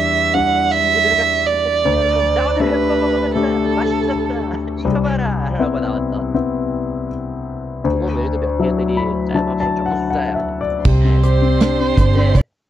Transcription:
Already playing: grand piano E2 G3 D4 E4, violin E5
0.34 grand piano G3 D4 E4, violin F#5
0.72 violin E5
1.46 violin D5
1.85 grand piano D2
2.60 grand piano A3 D4 G4, violin B4
3.35 grand piano A3 D4 G4, violin A4
4.85 grand piano C2
5.59 grand piano B3 C4 E4
6.34 grand piano B3 C4 E4
7.84 grand piano D2
8.59 grand piano F#3 D4 E4
8.97 grand piano B5
9.35 grand piano F#3 D4 E4 A5
9.60 grand piano A5
9.86 grand piano F#5
10.10 grand piano F#5
10.35 grand piano E5
10.61 grand piano D5
10.85 fingered electric bass C2, grand piano C3, string section G4 C5 D5 C6, kick, crash
11.05 grand piano C4
11.23 grand piano G4, violin C5, closed hi-hat
11.42 grand piano C4
11.61 grand piano D4, snare, closed hi-hat
11.80 grand piano C4
11.97 fingered electric bass G1, grand piano D4, kick, closed hi-hat
12.17 grand piano C4
12.35 fingered electric bass C2, grand piano G3, violin D5, kick, closed hi-hat

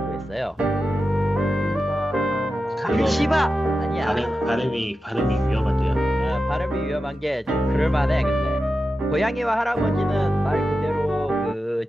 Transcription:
Already playing: upright piano D#3 G3 C4, cornet G4
0.59 double bass G1, upright piano G3 A#3 D4, cornet G4
0.82 cornet A4
1.00 cornet A#4
1.36 upright piano G3 A#3 D4, cornet C5
1.76 cornet D5
2.13 upright piano G3 A#3 D4, cornet C5
2.51 cornet A#4
2.87 double bass D#2, upright piano G3 A#3 D#4, cornet G4
3.64 upright piano G3 A#3 D4
4.03 cornet A4
4.23 cornet A#4
4.41 upright piano G3 A#3 D#4
5.14 upright piano G3, cornet G4
5.18 double bass C2, upright piano C4 D#4, cornet F#4
5.37 cornet G4
5.55 cornet A4
5.95 upright piano G3 C4 D#4, cornet A#4
6.33 cornet C5
6.70 upright piano G3 C4 D#4
7.47 double bass C2, upright piano G3 C4 D#4, cornet A4
7.67 cornet A#4
7.86 cornet C5
8.23 upright piano G3 C4 D4, cornet D5
8.61 cornet D#5
8.99 upright piano G3 C4 D4
9.76 double bass G1, upright piano G3 A#3 D4, cornet D#4
9.94 cornet F#4
10.13 cornet G4
10.51 upright piano G3 A#3 D4, cornet A4
10.89 cornet A#4
11.08 cornet F#4
11.27 upright piano G3 A#3 D4, cornet G4
11.46 cornet A4

